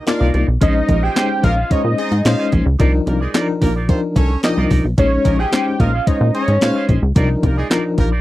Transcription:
0.06 A#3 D4 D#4 F4 A#4 D5 F5, muted clean electric guitar stroke, snare, clap, closed hi-hat
0.20 C2 D#4 F4 A#4 D5
0.34 C2 D#4 F4 A#4 D5, closed hi-hat
0.47 B1, muted clean electric guitar stroke
0.61 A#1 G#3 C#4 D#4 G#4 C5 D#5, kick, closed hi-hat
0.75 muted clean electric guitar stroke
0.88 A#1 F3 A#3 D#4 A#4, muted clean electric guitar stroke, kick, closed hi-hat
1.02 F3 G#3 C#4 D#4 G#4 C5 D#5 G5
1.15 G#3 C#4 D#4 G#4 C5 D#5, snare, clap, closed hi-hat
1.29 muted clean electric guitar stroke
1.43 A#1 F3 A#3 D#4 A#4 F5, muted clean electric guitar stroke, kick, closed hi-hat
1.56 C#4 G#4 C5 D#5
1.70 A#2 G#3 C#4 D#4 F4 C5 C#5 D#5, muted clean electric guitar stroke, kick, closed hi-hat
1.83 A#2, muted clean electric guitar stroke
1.98 C4 D#4 G#4 D#5, closed hi-hat
2.12 G#2, closed hi-hat
2.25 A#2 G#3 C#4 D#4 F4 C5 F5, muted clean electric guitar stroke, snare, clap, closed hi-hat
2.38 C#4 G#4 C5 D#5
2.52 A#1 C#4 G#4 C5 D#5, kick, closed hi-hat
2.65 C#2, muted clean electric guitar stroke
2.79 C2 F3 D4 D#4 F4 A#4 D5, kick, closed hi-hat
2.93 muted clean electric guitar stroke
3.06 C2 G3 A#3 F4 A#4, muted clean electric guitar stroke, closed hi-hat
3.20 G#3 D#4 F4 G#4 A#4 D5
3.34 F3 D4 D#4 F4 A4 A#4 D5, snare, clap, closed hi-hat
3.41 A#4
3.48 muted clean electric guitar stroke
3.61 A#1 G3 A#3 F4 A#4, muted clean electric guitar stroke, kick, open hi-hat
3.75 D#4 F4 A#4 D5
3.89 F3 G3 C4 D4 D#4 F4 A#4 C5, muted clean electric guitar stroke, kick, closed hi-hat
4.02 muted clean electric guitar stroke
4.16 C2 C#4 A4 C#5, kick, closed hi-hat
4.30 muted clean electric guitar stroke
4.43 F3 A#3 D4 D#4 G4 A#4 D#5, snare, clap, closed hi-hat
4.57 C2 D#4 F4 A#4 D5
4.71 C2 D#4 F4 A#4 D5, kick, open hi-hat
4.85 B1, muted clean electric guitar stroke
4.98 A#1 G#3 C#4 D#4 G#4 C5 C#5 D#5, kick, closed hi-hat
5.12 muted clean electric guitar stroke
5.25 A#1 F3 A#3 D#4 A#4, muted clean electric guitar stroke, kick, closed hi-hat
5.39 F3 G#3 C#4 D#4 G#4 C5 D#5 G5
5.52 G#3 C#4 D#4 G#4 C5 D#5, snare, clap, closed hi-hat
5.67 muted clean electric guitar stroke
5.80 A#1 F3 A#3 D#4 A#4 F5, muted clean electric guitar stroke, kick, closed hi-hat
5.94 C#4 G#4 C5 D#5
6.07 A#2 G#3 C#4 D#4 F4 C5 C#5 D#5, muted clean electric guitar stroke, kick, closed hi-hat
6.21 A#2, muted clean electric guitar stroke
6.34 C4 D#4 G#4 C#5 D#5, closed hi-hat
6.48 G#2, closed hi-hat
6.61 A#2 G#3 C#4 D#4 F4 C5 F5, snare, clap, closed hi-hat
6.75 C#4 G#4 C5 D#5
6.88 A#1 C#4 G#4 C5 D#5, kick, closed hi-hat
7.02 C#2, muted clean electric guitar stroke
7.15 C2 F3 D4 D#4 F4 A#4 D5, kick, closed hi-hat
7.29 muted clean electric guitar stroke
7.43 C2 G3 A#3 F4 A#4, muted clean electric guitar stroke, kick, closed hi-hat
7.56 G#3 D#4 F4 G#4 A#4 D5
7.70 F3 D4 D#4 F4 A#4 D5, snare, clap, closed hi-hat
7.84 muted clean electric guitar stroke
7.98 A#1 G3 A#3 F4 A#4, muted clean electric guitar stroke, kick, closed hi-hat
8.11 D#4 F4 A#4 D5

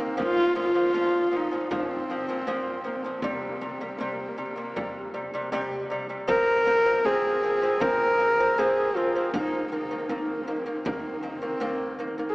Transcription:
Already playing: C4
0.00 D#3 A#3
0.17 A#2 F3, frame drum
0.23 F4
0.55 A#2 F3, frame drum
0.60 F4
0.74 A#2 F3
0.94 A#2 F3, frame drum
1.32 A#2 F3, frame drum
1.37 D#4
1.51 A#2 F3
1.71 A#2 F3 C4, frame drum
2.10 A#2 F3
2.28 A#2 F3
2.47 A#2 F3, frame drum
2.84 A#2 F3 A#3, frame drum
2.95 C4
3.02 A#2 F3 A#3
3.10 C4
3.19 C3 A#3, frame drum
3.24 G3 C4
3.34 A#3
3.39 C4
3.47 A#3
3.57 C4
3.61 C3 G3
3.66 A#3
3.71 C4
3.81 C3 G3 A#3
3.88 C4
3.97 C3 G3 A#3, frame drum
4.04 C4
4.12 A#3
4.21 C4
4.28 A#3
4.37 C3 G3 C4, frame drum
4.46 A#3
4.56 C3 G3
4.76 C3 G3, frame drum
5.14 C3 G3, frame drum
5.34 C3 G3
5.52 C3 G3, frame drum
5.90 C3 G3, frame drum
6.09 C3 G3
6.27 F3 C4 A#4, frame drum
6.66 F3 C4, frame drum
6.85 F3 C4
7.05 F3 C4 G#4, frame drum
7.43 F3 C4, frame drum
7.62 F3 C4
7.80 F3 C4 A#4, frame drum
8.18 F3 C4, frame drum
8.40 F3 C4
8.58 F3 C4 G#4, frame drum
8.96 F3 C4 F4, frame drum
9.15 F3 C4
9.34 D#3 A#3 D#4, frame drum
9.72 D#3 A#3 D#4
9.91 D#3 A#3
10.09 D#3 A#3 C4, frame drum
10.18 D#4
10.27 C4
10.35 D#4
10.43 C4
10.47 D#3 A#3 D#4
10.59 C4
10.66 D#3 A#3 D#4
10.76 C4
10.84 D#3 A#3 D#4, frame drum
10.90 C4
10.98 D#4
11.06 C4
11.14 D#4
11.21 D#3 A#3 C4, frame drum
11.29 D#4
11.37 C4
11.42 D#3 A#3
11.60 D#3 A#3, frame drum
11.99 D#3 A#3, frame drum
12.18 D#3 A#3
12.29 G#4

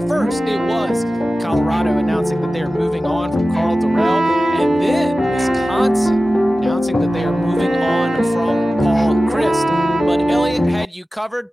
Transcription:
Already playing: A#1 F3 F4
0.28 C4 A#4
0.59 F4
0.88 A#3 A#4
1.20 D4
1.50 D2 A3
1.83 F4
2.13 F3 A4
2.43 F4
2.75 A4
3.04 D4
3.33 F2 A3
3.64 F4
3.98 E4 A4
4.28 F3
4.58 D4 A4
4.88 C4
5.18 C2 C4
5.47 F4
5.76 A3 G4
6.05 F4
6.35 G4
6.65 C4
6.94 A#1 F3
7.25 F4
7.57 C4 A#4
7.88 F4
8.18 A#3 A#4
8.48 D4
8.78 D2 A3
9.08 F4
9.40 E4 A4
9.69 F3
10.00 D4 A4
10.29 D4
10.58 F2 F3

